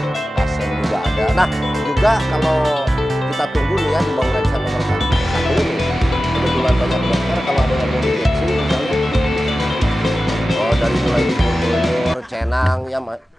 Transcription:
Already playing: A2 D3 A3 C4 F#4 C5
0.04 C5
0.14 C5 E5, closed hi-hat
0.26 D5
0.37 D2 D3 C4 F#4 C5, kick, closed hi-hat
0.60 F#4 B4, closed hi-hat
0.71 B4
0.83 A3 A4, snare, closed hi-hat
1.04 D2 C5 D5, kick, snare, closed hi-hat
1.17 A4
1.28 D2 C4 C5, kick, closed hi-hat
1.40 D5
1.52 A2 F#4, closed hi-hat
1.62 B4
1.73 A4 C5, closed hi-hat
1.85 B4
1.96 C2 C3 E4 G4 A4, kick, closed hi-hat
2.19 G4 C5, snare, closed hi-hat
2.31 A4
2.41 G3 G4, snare, closed hi-hat
2.64 A4, closed hi-hat
2.77 C5
2.87 C2 E4 B4, kick, closed hi-hat
2.98 A4
3.09 C3 G3 G4, closed hi-hat
3.22 C5
3.32 A4 D5, closed hi-hat
3.44 C5
3.55 G1 G2 D4 F#4 B4, kick, closed hi-hat
3.77 F#4 A4, closed hi-hat
3.88 B4
3.99 G3 A4, snare, closed hi-hat
4.21 G1 A4 D5, kick, snare, closed hi-hat
4.33 A4
4.44 G1 D4 B4, kick, closed hi-hat
4.55 D5
4.66 D3 F#4, snare, closed hi-hat
4.78 B4, snare
4.89 A4, mid tom
5.01 B4, floor tom
5.11 E1 E3 G3 B3 E4 G5, kick, crash
5.34 B4, snare, ride
5.46 E5
5.56 E3 G3 B3 E4 D5, snare, ride
5.79 E1 G3 B3 E4 B4, snare, ride
5.90 F#5
6.00 E1 E3 G3 B3 E4 D5, kick, snare, ride
6.12 B4
6.23 E1 G3 B3 E4, ride
6.35 D5
6.46 E3 G3 B3 E4 B4, ride
6.58 C5
6.67 B1 E3 G3 B3 E4 D5, kick, ride
6.91 C5, ride
7.03 B4
7.13 E3 G3 B3 E4 D5, snare, ride
7.35 G3 B3 E4 B4, ride
7.47 F#4
7.57 D2 E3 G3 B3 E4 D5, kick, snare, ride
7.69 C5
7.79 G3 B3 E4, ride
7.92 D5
8.02 E3 G3 B3 E4 A4, ride
8.14 B4
8.24 D2 D3 A3 C4 F#4 E5, kick, ride
8.47 A4, ride
8.58 D5
8.69 D3 A3 C4 F#4 C5, snare, ride
8.91 D2 A3 C4 F#4 A4, ride
9.03 E5
9.13 D2 D3 A3 C4 F#4 C5, kick, ride
9.24 A4
9.37 D2 A3 C4 F#4, ride
9.48 D5
9.59 D3 A3 C4 F#4 B4, snare, ride
9.70 C5
9.81 A1 D3 A3 C4 F#4 D5, kick, ride
10.05 C5, snare
10.16 B4
10.27 D3 A3 C4 F#4 D5, snare
10.48 A3 C4 F#4 C5, snare
10.61 G4
10.72 C2 D3 A3 C4 F#4 D5, kick, snare
10.83 C5, snare
10.93 A3 C4 F#4, snare
11.06 D5, snare
11.16 D3 A3 C4 F#4 A4, snare
11.28 B4, snare
11.39 E2 E3 G3 B3 E4 G5, kick, crash
11.62 B4, snare, ride
11.73 E5
11.83 E3 G3 B3 E4 D5, snare, ride
12.05 E2 G3 B3 E4 B4, snare, ride

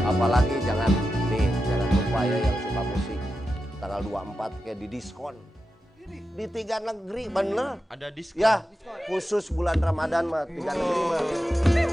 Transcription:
Already playing: E3 A3 D4 F#4 F#5
0.09 F#2, closed hi-hat, tambourine
0.24 closed hi-hat
0.35 A4 A5, kick, closed hi-hat
0.49 closed hi-hat
0.61 F#1, closed hi-hat, tambourine
0.75 closed hi-hat
0.87 A1, kick, snare, tambourine
1.02 closed hi-hat
1.12 A#1, open hi-hat, tambourine
1.27 closed hi-hat
1.38 B1 D3 B3 F#4 G#4 G#5, kick, closed hi-hat, tambourine
1.53 closed hi-hat
1.64 B1, closed hi-hat, tambourine
1.81 closed hi-hat
1.91 kick, snare, tambourine
2.06 B1, closed hi-hat
2.16 B2, closed hi-hat, tambourine
2.32 closed hi-hat
2.43 kick, closed hi-hat, tambourine
2.57 closed hi-hat
2.69 B1, closed hi-hat, tambourine
2.83 closed hi-hat
2.95 kick, snare, tambourine
3.10 C#2, closed hi-hat
3.21 C2, snare, open hi-hat, tambourine
3.35 C#2, closed hi-hat
3.46 D2 C#4 F#4 F#5, kick, closed hi-hat, tambourine
3.62 closed hi-hat
3.72 D2, closed hi-hat, tambourine
3.89 closed hi-hat
3.99 kick, snare, tambourine
4.14 D2, closed hi-hat
4.25 D3, closed hi-hat, tambourine
4.40 closed hi-hat
4.51 kick, closed hi-hat, tambourine
4.66 closed hi-hat
4.76 D2, closed hi-hat, tambourine
4.91 closed hi-hat
5.02 F#2, kick, snare, tambourine
5.19 closed hi-hat
5.29 G#1, open hi-hat, tambourine
5.43 closed hi-hat
5.55 A1 E3 A3 E4 E5, kick, closed hi-hat, tambourine
5.69 closed hi-hat
5.81 A1, closed hi-hat, tambourine
5.97 closed hi-hat
6.07 kick, snare, tambourine
6.22 A1, closed hi-hat
6.34 A2, closed hi-hat, tambourine
6.48 closed hi-hat
6.60 kick, closed hi-hat
6.74 closed hi-hat
6.86 A1, closed hi-hat, tambourine
7.00 closed hi-hat
7.12 kick, snare, tambourine
7.27 B1, snare
7.38 G1, snare, tambourine
7.53 G#1, snare

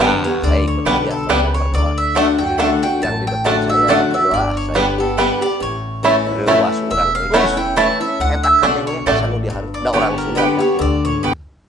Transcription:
0.00 D3 G3 B3 D4 G4 B4 D5 G5
0.24 B3 G4 C#5
0.42 D2 D3 D5
0.68 C#5
0.85 B1 B2 G3 B3 D4 G4 B4 D5 G5
1.10 A4
1.29 C#2 C#3 G3 B3 D4 G4 B4 D5 G5
1.54 C#5
1.72 D2 D3 D5
1.98 E5
2.15 D3 A3 D4 F#4 D5 F#5 A5
2.38 D4 F#4 G5
2.58 D3 A3 D4 F#4 D5 F#5 A5
2.82 D4 F#4 G5
3.02 A1 A2 A5
3.27 G5
3.44 D3 A3 D4 F#4 D5 F#5 A5
3.68 D4 F#4 E5
3.87 D3 A3 D4 F#4 D5 F#5 A5
4.11 D4 F#4 E5
4.31 G1 G2 D5
4.57 C#5
4.74 D3 G3 B3 D4 G4 B4 D5 G5
4.98 B3 G4 A4
5.17 D3 G3 B3 D4 G4 B4 D5 G5
5.41 B3 G4 D5
5.60 A1 A2 C#5
6.03 E3 A3 C#4 E4 C#5 A5
6.26 C#4 E4
6.46 E3 A3 C#4 E4 C#5 A5
6.90 E1 E2 E5
7.15 F5
7.33 E3 A3 C#4 E4 C#5 F#5 A5
7.57 C#4 E4 G5
7.76 E3 A3 C#4 E4 C#5 A5
8.00 C#4 E4 E5
8.19 D2 D3 F#5
8.43 E5
8.62 B1 B2 A3 D4 F#4 D5 A5
8.87 C#5
9.06 A1 A2 A3 D4 F#4 D5 A5
9.49 G1 G2
9.74 D5
9.93 D3 G3 B3 G4 C#5 D5 G5
10.18 A#4
10.35 D3 G3 B3 G4 B4 D5 G5
10.59 B3 G4 C#5
10.79 D2 D3 D5
11.05 C#5
11.23 B1 B2 B3 G4 B4 D5 G5

